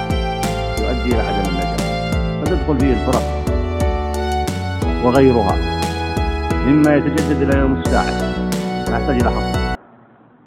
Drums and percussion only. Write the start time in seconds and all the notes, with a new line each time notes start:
0.10 kick, closed hi-hat
0.43 snare, clap, closed hi-hat
0.77 closed hi-hat
1.11 kick, closed hi-hat
1.45 closed hi-hat
1.62 closed hi-hat
1.79 snare, clap, closed hi-hat
2.12 kick, closed hi-hat
2.46 kick, closed hi-hat
2.80 kick, closed hi-hat
3.13 snare, clap, closed hi-hat
3.47 kick, closed hi-hat
3.80 kick, closed hi-hat
4.14 closed hi-hat
4.32 closed hi-hat
4.48 snare, clap, closed hi-hat
4.82 kick, closed hi-hat
5.15 closed hi-hat
5.49 kick, closed hi-hat
5.83 snare, clap, closed hi-hat
6.17 kick, closed hi-hat
6.50 kick, closed hi-hat
6.84 closed hi-hat
7.18 snare, clap, closed hi-hat
7.52 kick, closed hi-hat
7.85 kick, closed hi-hat, crash
8.20 closed hi-hat
8.53 snare, clap, closed hi-hat
8.86 closed hi-hat
9.20 kick, closed hi-hat
9.54 kick, closed hi-hat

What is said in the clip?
يؤدي إلى عدم النجاة. فتدخل فيه الفرق وغيرها مما يتجدد إلى يوم الساعة ما يحتاج إلى حصر.